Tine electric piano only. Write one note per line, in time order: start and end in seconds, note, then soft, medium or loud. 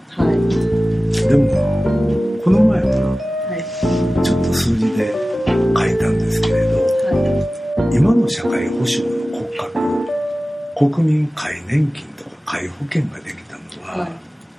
0.19 0.60 A#3 medium
0.19 0.61 C4 medium
0.19 0.61 D4 medium
0.19 0.61 F4 medium
0.19 0.61 A4 medium
1.84 2.33 G3 medium
1.84 1.92 A3 medium
1.84 2.33 D4 medium
1.84 2.34 F4 medium
1.84 2.34 A#4 medium
1.91 2.36 A#3 medium
3.83 4.08 F#3 medium
3.83 4.08 C4 medium
3.83 4.08 D#4 medium
3.83 4.08 F4 medium
3.83 4.09 A4 medium
4.15 4.56 F#3 medium
4.15 4.56 C4 medium
4.15 4.57 D#4 medium
4.15 4.57 F4 medium
4.15 4.57 A4 medium
4.82 5.00 C4 medium
4.82 5.00 A4 medium
5.00 5.14 D#4 medium
5.00 5.14 C5 medium
5.14 5.33 F#4 medium
5.14 5.32 D5 medium
5.33 5.65 D#4 soft
5.33 5.65 C5 medium
5.46 5.72 A#3 medium
5.46 5.72 C4 medium
5.46 5.72 D4 medium
5.46 5.72 F4 medium
5.46 5.73 A4 medium
7.11 7.37 A#3 medium
7.11 7.37 C4 medium
7.11 7.37 D4 medium
7.11 7.37 F4 medium
7.11 7.37 G4 medium
7.77 8.26 A#3 medium
7.77 8.26 C4 medium
7.77 8.27 D4 medium
7.77 8.27 F4 medium
7.77 8.27 A#4 medium
8.43 9.37 A#3 medium
8.43 9.37 C4 medium
8.43 8.51 C#4 soft
8.43 9.38 F4 medium
8.43 9.38 A#4 medium
8.51 9.41 D4 medium
9.75 10.00 A#3 medium
9.75 10.00 C4 medium
9.75 10.01 D4 medium
9.75 10.01 F4 medium
9.75 10.01 A4 medium
9.75 10.07 A5 medium
10.09 10.71 D5 medium